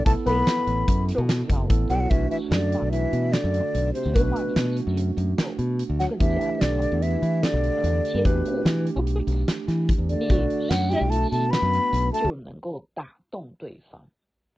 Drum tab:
HH |xxxxxxxxxx|xxxxxxxxxx|xxxxxxxxxx|xxxxxxxxxx|
SD |--o---o---|--o---o---|--o---o--o|--o---o---|
BD |o---o--oo-|o---------|o---------|o---------|

HH |xxxxxxxxxx|xxxxxxxxxx|
SD |--o---oo--|--o---o---|
BD |o-------o-|o---------|